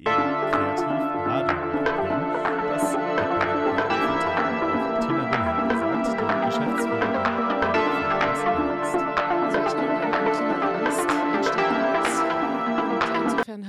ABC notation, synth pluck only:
X:1
M:4/4
L:1/16
Q:1/4=125
K:Dm
V:1 name="Synth pluck"
A D D G D D F D D D F D D F D D | G D D B D A D D G D D F D D G D | G B, B, E B, B, E B, B, B, E B, B, E B, B, | E B, B, A B, G B, B, B B, B, c B, B, d B, |
A D D G D D F D D D F D D F D D | G D D B D A D D G D D F D D G D | G B, B, E B, B, E B, B, B, E B, B, E B, B, |]